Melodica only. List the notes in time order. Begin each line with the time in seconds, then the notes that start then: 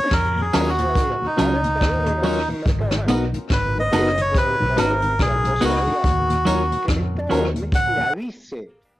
Already playing: C#5
0.13 A#4
0.41 G#4
0.69 F#4
1.26 D#4
3.53 B4
3.79 D#5
4.22 C#5
4.38 B4
4.79 A#4
5.22 G#4
5.64 F#4
7.75 F#5